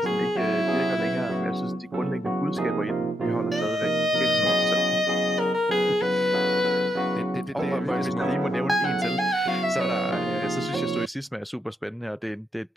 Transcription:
0.03 0.25 C#3 medium
0.03 0.26 F#3 medium
0.03 0.26 B3 medium
0.03 0.26 E4 medium
0.03 0.27 F#4 medium
0.03 0.39 G#4 medium
0.35 0.65 C#3 medium
0.35 0.66 F#3 medium
0.35 0.66 B3 medium
0.35 0.67 E4 medium
0.35 1.59 E4 medium
0.35 0.68 F#4 medium
0.66 0.92 C#3 medium
0.66 0.93 F#3 medium
0.66 0.93 B3 medium
0.66 0.93 E4 medium
0.66 0.93 G#4 medium
0.99 1.20 C#3 medium
0.99 1.20 F#3 medium
0.99 1.21 B3 medium
0.99 1.21 E4 medium
0.99 1.21 B4 medium
1.29 1.72 C#3 medium
1.29 1.73 F#3 medium
1.29 1.73 B3 medium
1.29 1.73 E4 medium
1.29 1.74 F#4 medium
1.92 2.14 C#3 medium
1.92 2.14 F#3 medium
1.92 2.15 B3 medium
1.92 2.15 E4 medium
1.92 2.15 A4 medium
2.24 2.56 C#3 medium
2.24 2.56 F#3 medium
2.24 2.56 B3 medium
2.24 2.57 E4 medium
2.24 2.57 F#4 medium
2.57 2.82 C3 medium
2.57 2.82 F3 medium
2.57 2.82 A#3 medium
2.57 2.82 D#4 medium
2.57 2.82 G#4 loud
2.88 3.09 C3 medium
2.88 3.09 F3 medium
2.88 3.09 A#3 medium
2.88 3.10 D#4 medium
2.88 3.10 F4 medium
3.19 3.62 C3 medium
3.19 3.62 F3 medium
3.19 3.63 A#3 medium
3.19 3.63 D#4 medium
3.19 3.63 F4 medium
3.52 5.41 D#5 loud
3.81 4.03 C3 medium
3.81 4.03 F3 medium
3.81 4.03 A#3 medium
3.81 4.04 D#4 medium
3.81 4.04 A#4 medium
4.13 4.45 C3 medium
4.13 4.45 F3 medium
4.13 4.45 A#3 medium
4.13 4.45 D#4 medium
4.13 4.45 A#4 medium
4.45 4.70 C#3 medium
4.45 4.70 F#3 medium
4.45 4.70 B3 medium
4.45 4.70 E4 medium
4.45 4.71 G#4 loud
4.75 4.97 C#3 medium
4.75 4.97 F#3 medium
4.75 4.97 B3 medium
4.75 4.98 E4 medium
4.75 4.98 G#4 medium
5.07 5.50 C#3 medium
5.07 5.50 F#3 medium
5.07 5.50 B3 medium
5.07 5.51 E4 medium
5.07 5.51 G#4 medium
5.39 5.54 A#4 medium
5.54 5.69 A#4 medium
5.69 5.91 C#3 medium
5.69 5.91 F#3 medium
5.69 5.92 B3 medium
5.69 5.92 E4 medium
5.69 6.03 G#4 loud
5.69 5.92 B4 medium
6.01 6.32 C#3 medium
6.01 6.32 F#3 medium
6.01 6.33 B3 medium
6.01 6.33 E4 medium
6.01 7.24 B4 loud
6.01 6.34 B4 medium
6.33 6.58 C#3 medium
6.33 6.58 F#3 medium
6.33 6.59 B3 medium
6.33 6.59 E4 medium
6.33 6.59 A4 medium
6.63 6.85 C#3 medium
6.63 6.86 F#3 medium
6.63 6.86 B3 medium
6.63 6.86 E4 medium
6.63 6.86 A4 medium
6.95 7.38 C#3 medium
6.95 7.39 F#3 medium
6.95 7.39 B3 medium
6.95 7.39 E4 medium
6.95 7.39 F#4 loud
7.57 7.80 C#3 medium
7.57 7.80 F#3 medium
7.57 7.80 B3 medium
7.57 7.80 E4 medium
7.57 7.80 A4 medium
7.89 8.19 C#3 medium
7.89 8.19 F#3 medium
7.89 8.20 B3 medium
7.89 8.21 E4 medium
7.89 8.22 F#4 medium
8.20 8.46 C#3 medium
8.20 8.46 F#3 medium
8.20 8.46 B3 medium
8.20 8.47 E4 medium
8.20 8.47 A4 medium
8.51 8.74 C#3 medium
8.51 8.74 F#3 medium
8.51 8.74 B3 medium
8.51 8.74 E4 medium
8.51 8.75 G#4 medium
8.69 8.87 G#5 loud
8.82 9.26 C#3 medium
8.82 9.27 F#3 medium
8.82 9.27 B3 medium
8.82 9.27 E4 medium
8.82 9.27 A4 medium
8.82 9.00 F#5 medium
9.02 9.20 F5 loud
9.19 9.34 G#5 medium
9.33 9.50 F#5 medium
9.46 9.68 C#3 medium
9.46 9.68 F#3 medium
9.46 9.69 B3 medium
9.46 9.69 E4 medium
9.46 9.69 F#4 medium
9.46 9.65 F5 loud
9.63 9.82 E5 medium
9.77 10.10 C#3 medium
9.77 10.10 F#3 medium
9.77 10.10 B3 medium
9.77 10.10 E4 medium
9.77 10.11 B4 medium
9.77 10.11 C#5 medium
10.09 10.35 C3 medium
10.09 10.36 F3 medium
10.09 10.36 A#3 medium
10.09 10.36 D#4 medium
10.09 10.76 F4 medium
10.09 10.36 G#4 medium
10.41 10.63 C3 medium
10.41 10.64 F3 medium
10.41 10.64 A#3 medium
10.41 10.64 D#4 medium
10.41 10.64 G#4 medium
10.72 11.06 C3 medium
10.72 11.06 F3 medium
10.72 11.06 A#3 medium
10.72 11.06 D#4 medium
10.72 11.06 F4 medium
10.72 11.06 C#5 medium

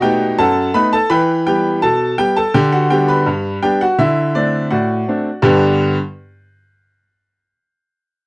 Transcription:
0.00 0.40 B2 loud
0.00 0.22 A3 medium
0.00 0.22 B3 medium
0.00 0.23 D#4 medium
0.00 0.39 F#4 medium
0.00 0.36 G4 medium
0.00 0.39 D#5 medium
0.00 0.40 F#5 loud
0.00 0.38 G5 loud
0.39 0.69 F#2 medium
0.39 0.72 A4 medium
0.39 0.72 F#5 medium
0.39 0.74 A5 loud
0.74 0.94 A3 medium
0.74 0.95 B3 medium
0.74 0.95 D#4 medium
0.74 0.92 B4 loud
0.74 0.92 B5 loud
0.93 1.10 A4 medium
0.93 1.10 A5 loud
1.10 1.41 E3 loud
1.10 1.44 B4 loud
1.10 1.44 G5 medium
1.10 1.46 B5 loud
1.47 1.66 G3 medium
1.47 1.67 B3 medium
1.47 1.80 G4 medium
1.47 1.82 G5 loud
1.82 2.13 B2 medium
1.82 2.16 A4 medium
1.82 2.18 A5 loud
2.18 2.38 G3 medium
2.18 2.38 B3 medium
2.18 2.35 G4 medium
2.18 2.36 G5 loud
2.37 2.54 A4 medium
2.37 2.54 A5 loud
2.54 2.85 D3 loud
2.54 2.71 G4 medium
2.54 2.72 G5 loud
2.72 2.90 F#4 medium
2.72 2.90 F#5 loud
2.90 3.10 G3 soft
2.90 3.10 B3 medium
2.90 3.11 D4 medium
2.90 3.08 G4 medium
2.90 3.08 G5 loud
3.08 3.59 B4 medium
3.08 3.62 B5 loud
3.26 3.57 G2 medium
3.63 3.82 G3 medium
3.63 3.83 B3 medium
3.63 3.83 D4 medium
3.63 3.79 G4 medium
3.63 3.80 G5 loud
3.81 3.98 F#4 medium
3.81 3.99 F#5 loud
3.99 4.29 D3 medium
3.99 4.33 E4 medium
3.99 4.34 E5 loud
4.35 4.55 A3 soft
4.35 4.56 C4 soft
4.35 4.69 D4 medium
4.35 4.70 D5 loud
4.71 5.02 A2 medium
4.71 5.40 F#4 medium
4.71 5.40 D5 medium
4.71 5.43 F#5 medium
5.08 5.28 A3 medium
5.08 5.28 C4 medium
5.08 5.28 D4 medium
5.42 5.83 G2 loud
5.42 5.83 D3 loud
5.42 5.84 B3 medium
5.42 5.84 D4 medium
5.42 5.84 G4 medium
5.42 5.84 B4 loud
5.42 5.84 G5 medium

